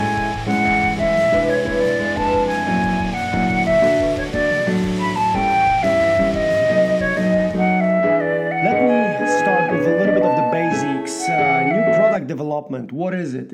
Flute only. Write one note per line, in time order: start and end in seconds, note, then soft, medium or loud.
0.00 0.46 G#5 medium
0.46 0.94 F#5 medium
0.98 1.51 E5 medium
1.50 1.63 C#5 medium
1.64 1.82 C#5 medium
1.80 2.18 D5 medium
2.16 2.46 A5 medium
2.47 3.15 G#5 medium
3.14 3.65 F#5 medium
3.66 4.13 E5 medium
4.18 4.24 C#5 medium
4.32 4.70 D5 medium
5.00 5.17 B5 medium
5.16 5.36 A5 medium
5.35 5.84 G5 medium
5.83 6.33 E5 medium
6.34 7.03 D#5 medium
7.01 7.18 C#5 medium
7.17 7.51 D#5 medium
7.58 7.82 F#5 medium
7.80 8.22 E5 medium
8.21 8.53 D5 medium
8.51 8.86 F#5 medium
8.88 9.18 G#5 medium
9.19 9.71 G#5 medium
9.69 9.87 C#5 medium
9.85 10.23 D5 medium
10.22 10.54 A5 medium
10.52 10.93 G#5 medium
11.19 11.72 F#5 medium
11.71 12.16 E5 medium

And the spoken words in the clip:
Let me start with a little bit of the basics. Uh, new product development, what is it?